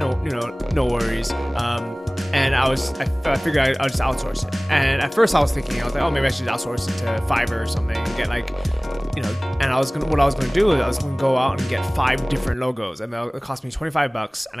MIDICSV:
0, 0, Header, 1, 6, 480
1, 0, Start_track
1, 0, Key_signature, -6, "minor"
1, 0, Tempo, 588235
1, 1298, Time_signature, 4, 2, 24, 8
1, 10237, End_track
2, 0, Start_track
2, 0, Title_t, "Analog synth pad"
2, 0, Program_c, 0, 89
2, 0, Note_on_c, 0, 54, 84
2, 0, Note_on_c, 0, 75, 73
2, 0, Note_on_c, 0, 89, 88
2, 3216, Note_off_c, 0, 89, 0
2, 3220, Note_on_c, 0, 85, 89
2, 10237, Note_off_c, 0, 54, 0
2, 10237, Note_off_c, 0, 75, 0
2, 10237, Note_off_c, 0, 85, 0
2, 10237, End_track
3, 0, Start_track
3, 0, Title_t, "Tine electric piano"
3, 0, Program_c, 1, 4
3, 7, Note_on_c, 1, 66, 84
3, 8, Note_on_c, 1, 61, 87
3, 8, Note_on_c, 1, 65, 81
3, 8, Note_on_c, 1, 70, 94
3, 1036, Note_off_c, 1, 65, 0
3, 1036, Note_off_c, 1, 66, 0
3, 1036, Note_off_c, 1, 70, 0
3, 1037, Note_off_c, 1, 61, 0
3, 1059, Note_on_c, 1, 61, 94
3, 1059, Note_on_c, 1, 65, 82
3, 1059, Note_on_c, 1, 66, 81
3, 1059, Note_on_c, 1, 70, 102
3, 1220, Note_off_c, 1, 61, 0
3, 1220, Note_off_c, 1, 65, 0
3, 1220, Note_off_c, 1, 66, 0
3, 1220, Note_off_c, 1, 70, 0
3, 1449, Note_on_c, 1, 61, 78
3, 1449, Note_on_c, 1, 65, 68
3, 1449, Note_on_c, 1, 70, 84
3, 1450, Note_on_c, 1, 66, 70
3, 1893, Note_off_c, 1, 61, 0
3, 1893, Note_off_c, 1, 65, 0
3, 1893, Note_off_c, 1, 66, 0
3, 1893, Note_off_c, 1, 70, 0
3, 1929, Note_on_c, 1, 65, 86
3, 1929, Note_on_c, 1, 66, 84
3, 1929, Note_on_c, 1, 70, 100
3, 1930, Note_on_c, 1, 61, 86
3, 2619, Note_off_c, 1, 61, 0
3, 2619, Note_off_c, 1, 65, 0
3, 2619, Note_off_c, 1, 66, 0
3, 2619, Note_off_c, 1, 70, 0
3, 2649, Note_on_c, 1, 61, 90
3, 2649, Note_on_c, 1, 70, 102
3, 2650, Note_on_c, 1, 65, 79
3, 2650, Note_on_c, 1, 66, 82
3, 2858, Note_off_c, 1, 61, 0
3, 2858, Note_off_c, 1, 65, 0
3, 2858, Note_off_c, 1, 66, 0
3, 2858, Note_off_c, 1, 70, 0
3, 3367, Note_on_c, 1, 65, 72
3, 3367, Note_on_c, 1, 66, 75
3, 3367, Note_on_c, 1, 70, 88
3, 3368, Note_on_c, 1, 61, 81
3, 3476, Note_off_c, 1, 61, 0
3, 3476, Note_off_c, 1, 65, 0
3, 3476, Note_off_c, 1, 66, 0
3, 3476, Note_off_c, 1, 70, 0
3, 3847, Note_on_c, 1, 70, 97
3, 3848, Note_on_c, 1, 61, 86
3, 3848, Note_on_c, 1, 65, 84
3, 3848, Note_on_c, 1, 66, 82
3, 4876, Note_off_c, 1, 65, 0
3, 4876, Note_off_c, 1, 66, 0
3, 4876, Note_off_c, 1, 70, 0
3, 4877, Note_off_c, 1, 61, 0
3, 4900, Note_on_c, 1, 61, 92
3, 4900, Note_on_c, 1, 65, 80
3, 4900, Note_on_c, 1, 66, 80
3, 4900, Note_on_c, 1, 70, 98
3, 5060, Note_off_c, 1, 61, 0
3, 5060, Note_off_c, 1, 65, 0
3, 5060, Note_off_c, 1, 66, 0
3, 5060, Note_off_c, 1, 70, 0
3, 5287, Note_on_c, 1, 66, 69
3, 5288, Note_on_c, 1, 61, 79
3, 5288, Note_on_c, 1, 65, 69
3, 5288, Note_on_c, 1, 70, 80
3, 5732, Note_off_c, 1, 61, 0
3, 5732, Note_off_c, 1, 65, 0
3, 5732, Note_off_c, 1, 66, 0
3, 5732, Note_off_c, 1, 70, 0
3, 5768, Note_on_c, 1, 61, 92
3, 5768, Note_on_c, 1, 65, 87
3, 5768, Note_on_c, 1, 66, 84
3, 5768, Note_on_c, 1, 70, 100
3, 6458, Note_off_c, 1, 61, 0
3, 6458, Note_off_c, 1, 65, 0
3, 6458, Note_off_c, 1, 66, 0
3, 6458, Note_off_c, 1, 70, 0
3, 6489, Note_on_c, 1, 61, 92
3, 6489, Note_on_c, 1, 65, 83
3, 6489, Note_on_c, 1, 66, 83
3, 6489, Note_on_c, 1, 70, 106
3, 6698, Note_off_c, 1, 61, 0
3, 6698, Note_off_c, 1, 65, 0
3, 6698, Note_off_c, 1, 66, 0
3, 6698, Note_off_c, 1, 70, 0
3, 7210, Note_on_c, 1, 66, 70
3, 7211, Note_on_c, 1, 61, 80
3, 7211, Note_on_c, 1, 65, 70
3, 7211, Note_on_c, 1, 70, 85
3, 7317, Note_off_c, 1, 66, 0
3, 7318, Note_off_c, 1, 61, 0
3, 7318, Note_off_c, 1, 65, 0
3, 7318, Note_off_c, 1, 70, 0
3, 7688, Note_on_c, 1, 66, 81
3, 7689, Note_on_c, 1, 61, 88
3, 7689, Note_on_c, 1, 70, 100
3, 7690, Note_on_c, 1, 65, 80
3, 8717, Note_off_c, 1, 61, 0
3, 8717, Note_off_c, 1, 65, 0
3, 8717, Note_off_c, 1, 66, 0
3, 8717, Note_off_c, 1, 70, 0
3, 8740, Note_on_c, 1, 61, 93
3, 8740, Note_on_c, 1, 65, 88
3, 8740, Note_on_c, 1, 66, 81
3, 8740, Note_on_c, 1, 70, 101
3, 8900, Note_off_c, 1, 61, 0
3, 8900, Note_off_c, 1, 65, 0
3, 8900, Note_off_c, 1, 66, 0
3, 8900, Note_off_c, 1, 70, 0
3, 9129, Note_on_c, 1, 61, 76
3, 9129, Note_on_c, 1, 65, 71
3, 9129, Note_on_c, 1, 70, 83
3, 9130, Note_on_c, 1, 66, 69
3, 9573, Note_off_c, 1, 61, 0
3, 9573, Note_off_c, 1, 65, 0
3, 9573, Note_off_c, 1, 66, 0
3, 9573, Note_off_c, 1, 70, 0
3, 9609, Note_on_c, 1, 65, 82
3, 9609, Note_on_c, 1, 66, 85
3, 9610, Note_on_c, 1, 61, 90
3, 9610, Note_on_c, 1, 70, 99
3, 10237, Note_off_c, 1, 61, 0
3, 10237, Note_off_c, 1, 65, 0
3, 10237, Note_off_c, 1, 66, 0
3, 10237, Note_off_c, 1, 70, 0
3, 10237, End_track
4, 0, Start_track
4, 0, Title_t, "Slap bass"
4, 0, Program_c, 2, 36
4, 0, Note_on_c, 2, 42, 96
4, 223, Note_off_c, 2, 42, 0
4, 1298, Note_on_c, 2, 42, 101
4, 1424, Note_off_c, 2, 42, 0
4, 1689, Note_on_c, 2, 42, 98
4, 2145, Note_off_c, 2, 42, 0
4, 2737, Note_on_c, 2, 42, 98
4, 3104, Note_off_c, 2, 42, 0
4, 3608, Note_on_c, 2, 42, 98
4, 4064, Note_off_c, 2, 42, 0
4, 5139, Note_on_c, 2, 42, 95
4, 5265, Note_off_c, 2, 42, 0
4, 5528, Note_on_c, 2, 42, 92
4, 5984, Note_off_c, 2, 42, 0
4, 6097, Note_on_c, 2, 39, 92
4, 6563, Note_off_c, 2, 39, 0
4, 7449, Note_on_c, 2, 42, 97
4, 7905, Note_off_c, 2, 42, 0
4, 8979, Note_on_c, 2, 42, 98
4, 9105, Note_off_c, 2, 42, 0
4, 9369, Note_on_c, 2, 42, 101
4, 9825, Note_off_c, 2, 42, 0
4, 10237, End_track
5, 0, Start_track
5, 0, Title_t, "Wobble bass"
5, 0, Program_c, 3, 39
5, 489, Note_on_c, 3, 27, 95
5, 804, Note_off_c, 3, 27, 0
5, 819, Note_on_c, 3, 27, 92
5, 1044, Note_off_c, 3, 27, 0
5, 1058, Note_on_c, 3, 37, 97
5, 1284, Note_off_c, 3, 37, 0
5, 2168, Note_on_c, 3, 27, 93
5, 2244, Note_off_c, 3, 27, 0
5, 2259, Note_on_c, 3, 37, 104
5, 2385, Note_off_c, 3, 37, 0
5, 2648, Note_on_c, 3, 27, 95
5, 2724, Note_off_c, 3, 27, 0
5, 3218, Note_on_c, 3, 27, 90
5, 3584, Note_off_c, 3, 27, 0
5, 4325, Note_on_c, 3, 27, 98
5, 4642, Note_off_c, 3, 27, 0
5, 4656, Note_on_c, 3, 27, 93
5, 4883, Note_off_c, 3, 27, 0
5, 4894, Note_on_c, 3, 37, 97
5, 5122, Note_off_c, 3, 37, 0
5, 6009, Note_on_c, 3, 27, 97
5, 6084, Note_off_c, 3, 27, 0
5, 6579, Note_on_c, 3, 27, 93
5, 6804, Note_off_c, 3, 27, 0
5, 6818, Note_on_c, 3, 30, 94
5, 7044, Note_off_c, 3, 30, 0
5, 7058, Note_on_c, 3, 27, 99
5, 7424, Note_off_c, 3, 27, 0
5, 8167, Note_on_c, 3, 27, 96
5, 8483, Note_off_c, 3, 27, 0
5, 8499, Note_on_c, 3, 27, 95
5, 8725, Note_off_c, 3, 27, 0
5, 8740, Note_on_c, 3, 37, 95
5, 8965, Note_off_c, 3, 37, 0
5, 9849, Note_on_c, 3, 27, 100
5, 9924, Note_off_c, 3, 27, 0
5, 9941, Note_on_c, 3, 27, 97
5, 10237, Note_off_c, 3, 27, 0
5, 10237, End_track
6, 0, Start_track
6, 0, Title_t, "Drums"
6, 98, Note_on_c, 9, 36, 60
6, 179, Note_off_c, 9, 36, 0
6, 247, Note_on_c, 9, 42, 50
6, 329, Note_off_c, 9, 42, 0
6, 339, Note_on_c, 9, 37, 43
6, 339, Note_on_c, 9, 42, 84
6, 420, Note_off_c, 9, 37, 0
6, 420, Note_off_c, 9, 42, 0
6, 488, Note_on_c, 9, 42, 34
6, 570, Note_off_c, 9, 42, 0
6, 577, Note_on_c, 9, 36, 97
6, 659, Note_off_c, 9, 36, 0
6, 730, Note_on_c, 9, 42, 36
6, 812, Note_off_c, 9, 42, 0
6, 821, Note_on_c, 9, 38, 107
6, 821, Note_on_c, 9, 42, 78
6, 902, Note_off_c, 9, 38, 0
6, 902, Note_off_c, 9, 42, 0
6, 1299, Note_on_c, 9, 42, 87
6, 1381, Note_off_c, 9, 42, 0
6, 1451, Note_on_c, 9, 42, 35
6, 1532, Note_off_c, 9, 42, 0
6, 1691, Note_on_c, 9, 42, 37
6, 1772, Note_off_c, 9, 42, 0
6, 1779, Note_on_c, 9, 38, 114
6, 1779, Note_on_c, 9, 42, 82
6, 1861, Note_off_c, 9, 38, 0
6, 1861, Note_off_c, 9, 42, 0
6, 2017, Note_on_c, 9, 36, 59
6, 2020, Note_on_c, 9, 37, 41
6, 2099, Note_off_c, 9, 36, 0
6, 2101, Note_off_c, 9, 37, 0
6, 2169, Note_on_c, 9, 42, 56
6, 2250, Note_off_c, 9, 42, 0
6, 2258, Note_on_c, 9, 42, 83
6, 2339, Note_off_c, 9, 42, 0
6, 2408, Note_on_c, 9, 37, 39
6, 2408, Note_on_c, 9, 38, 33
6, 2408, Note_on_c, 9, 42, 38
6, 2490, Note_off_c, 9, 37, 0
6, 2490, Note_off_c, 9, 38, 0
6, 2490, Note_off_c, 9, 42, 0
6, 2498, Note_on_c, 9, 36, 98
6, 2579, Note_off_c, 9, 36, 0
6, 2648, Note_on_c, 9, 42, 37
6, 2730, Note_off_c, 9, 42, 0
6, 2739, Note_on_c, 9, 38, 119
6, 2739, Note_on_c, 9, 42, 78
6, 2821, Note_off_c, 9, 38, 0
6, 2821, Note_off_c, 9, 42, 0
6, 2888, Note_on_c, 9, 36, 59
6, 2890, Note_on_c, 9, 42, 56
6, 2970, Note_off_c, 9, 36, 0
6, 2972, Note_off_c, 9, 42, 0
6, 2981, Note_on_c, 9, 42, 55
6, 3054, Note_off_c, 9, 42, 0
6, 3054, Note_on_c, 9, 42, 63
6, 3129, Note_off_c, 9, 42, 0
6, 3129, Note_on_c, 9, 42, 71
6, 3172, Note_off_c, 9, 42, 0
6, 3172, Note_on_c, 9, 42, 83
6, 3217, Note_off_c, 9, 42, 0
6, 3217, Note_on_c, 9, 42, 87
6, 3218, Note_on_c, 9, 36, 127
6, 3299, Note_off_c, 9, 42, 0
6, 3300, Note_off_c, 9, 36, 0
6, 3368, Note_on_c, 9, 42, 37
6, 3450, Note_off_c, 9, 42, 0
6, 3609, Note_on_c, 9, 42, 41
6, 3690, Note_off_c, 9, 42, 0
6, 3697, Note_on_c, 9, 38, 120
6, 3697, Note_on_c, 9, 42, 81
6, 3779, Note_off_c, 9, 38, 0
6, 3779, Note_off_c, 9, 42, 0
6, 3938, Note_on_c, 9, 36, 62
6, 4019, Note_off_c, 9, 36, 0
6, 4089, Note_on_c, 9, 42, 56
6, 4170, Note_off_c, 9, 42, 0
6, 4178, Note_on_c, 9, 37, 42
6, 4178, Note_on_c, 9, 42, 89
6, 4260, Note_off_c, 9, 37, 0
6, 4260, Note_off_c, 9, 42, 0
6, 4328, Note_on_c, 9, 42, 39
6, 4410, Note_off_c, 9, 42, 0
6, 4417, Note_on_c, 9, 36, 102
6, 4499, Note_off_c, 9, 36, 0
6, 4569, Note_on_c, 9, 42, 18
6, 4592, Note_off_c, 9, 42, 0
6, 4592, Note_on_c, 9, 42, 19
6, 4614, Note_off_c, 9, 42, 0
6, 4614, Note_on_c, 9, 42, 22
6, 4638, Note_off_c, 9, 42, 0
6, 4638, Note_on_c, 9, 42, 25
6, 4659, Note_off_c, 9, 42, 0
6, 4659, Note_on_c, 9, 38, 121
6, 4659, Note_on_c, 9, 42, 81
6, 4698, Note_off_c, 9, 42, 0
6, 4698, Note_on_c, 9, 42, 29
6, 4734, Note_off_c, 9, 42, 0
6, 4734, Note_on_c, 9, 42, 33
6, 4741, Note_off_c, 9, 38, 0
6, 4771, Note_off_c, 9, 42, 0
6, 4771, Note_on_c, 9, 42, 33
6, 4807, Note_off_c, 9, 42, 0
6, 4807, Note_on_c, 9, 42, 58
6, 4889, Note_off_c, 9, 42, 0
6, 5137, Note_on_c, 9, 42, 85
6, 5219, Note_off_c, 9, 42, 0
6, 5289, Note_on_c, 9, 42, 38
6, 5370, Note_off_c, 9, 42, 0
6, 5529, Note_on_c, 9, 42, 39
6, 5610, Note_off_c, 9, 42, 0
6, 5618, Note_on_c, 9, 38, 127
6, 5618, Note_on_c, 9, 42, 85
6, 5699, Note_off_c, 9, 38, 0
6, 5699, Note_off_c, 9, 42, 0
6, 5857, Note_on_c, 9, 36, 65
6, 5939, Note_off_c, 9, 36, 0
6, 6007, Note_on_c, 9, 42, 56
6, 6089, Note_off_c, 9, 42, 0
6, 6098, Note_on_c, 9, 42, 86
6, 6179, Note_off_c, 9, 42, 0
6, 6248, Note_on_c, 9, 42, 36
6, 6329, Note_off_c, 9, 42, 0
6, 6337, Note_on_c, 9, 36, 102
6, 6337, Note_on_c, 9, 37, 42
6, 6418, Note_off_c, 9, 37, 0
6, 6419, Note_off_c, 9, 36, 0
6, 6487, Note_on_c, 9, 42, 40
6, 6568, Note_off_c, 9, 42, 0
6, 6579, Note_on_c, 9, 38, 127
6, 6579, Note_on_c, 9, 42, 85
6, 6660, Note_off_c, 9, 38, 0
6, 6660, Note_off_c, 9, 42, 0
6, 6728, Note_on_c, 9, 36, 65
6, 6729, Note_on_c, 9, 42, 57
6, 6810, Note_off_c, 9, 36, 0
6, 6810, Note_off_c, 9, 42, 0
6, 7058, Note_on_c, 9, 36, 127
6, 7058, Note_on_c, 9, 42, 86
6, 7140, Note_off_c, 9, 36, 0
6, 7140, Note_off_c, 9, 42, 0
6, 7208, Note_on_c, 9, 42, 35
6, 7219, Note_off_c, 9, 42, 0
6, 7219, Note_on_c, 9, 42, 29
6, 7268, Note_off_c, 9, 42, 0
6, 7268, Note_on_c, 9, 42, 23
6, 7298, Note_off_c, 9, 42, 0
6, 7298, Note_on_c, 9, 42, 20
6, 7348, Note_off_c, 9, 42, 0
6, 7348, Note_on_c, 9, 42, 16
6, 7379, Note_off_c, 9, 42, 0
6, 7379, Note_on_c, 9, 42, 13
6, 7450, Note_off_c, 9, 42, 0
6, 7450, Note_on_c, 9, 42, 39
6, 7532, Note_off_c, 9, 42, 0
6, 7540, Note_on_c, 9, 38, 127
6, 7540, Note_on_c, 9, 42, 82
6, 7621, Note_off_c, 9, 38, 0
6, 7621, Note_off_c, 9, 42, 0
6, 7779, Note_on_c, 9, 36, 62
6, 7855, Note_on_c, 9, 42, 55
6, 7861, Note_off_c, 9, 36, 0
6, 7936, Note_off_c, 9, 42, 0
6, 8019, Note_on_c, 9, 37, 42
6, 8019, Note_on_c, 9, 42, 85
6, 8101, Note_off_c, 9, 37, 0
6, 8101, Note_off_c, 9, 42, 0
6, 8168, Note_on_c, 9, 42, 36
6, 8250, Note_off_c, 9, 42, 0
6, 8259, Note_on_c, 9, 36, 107
6, 8341, Note_off_c, 9, 36, 0
6, 8408, Note_on_c, 9, 42, 37
6, 8490, Note_off_c, 9, 42, 0
6, 8498, Note_on_c, 9, 38, 125
6, 8498, Note_on_c, 9, 42, 81
6, 8579, Note_off_c, 9, 38, 0
6, 8579, Note_off_c, 9, 42, 0
6, 8649, Note_on_c, 9, 42, 58
6, 8730, Note_off_c, 9, 42, 0
6, 8979, Note_on_c, 9, 42, 81
6, 9060, Note_off_c, 9, 42, 0
6, 9131, Note_on_c, 9, 42, 35
6, 9212, Note_off_c, 9, 42, 0
6, 9459, Note_on_c, 9, 38, 123
6, 9459, Note_on_c, 9, 42, 80
6, 9540, Note_off_c, 9, 38, 0
6, 9540, Note_off_c, 9, 42, 0
6, 9698, Note_on_c, 9, 36, 64
6, 9780, Note_off_c, 9, 36, 0
6, 9849, Note_on_c, 9, 42, 54
6, 9931, Note_off_c, 9, 42, 0
6, 9938, Note_on_c, 9, 42, 81
6, 10020, Note_off_c, 9, 42, 0
6, 10089, Note_on_c, 9, 37, 37
6, 10089, Note_on_c, 9, 38, 37
6, 10089, Note_on_c, 9, 42, 35
6, 10171, Note_off_c, 9, 37, 0
6, 10171, Note_off_c, 9, 38, 0
6, 10171, Note_off_c, 9, 42, 0
6, 10178, Note_on_c, 9, 36, 111
6, 10237, Note_off_c, 9, 36, 0
6, 10237, End_track
0, 0, End_of_file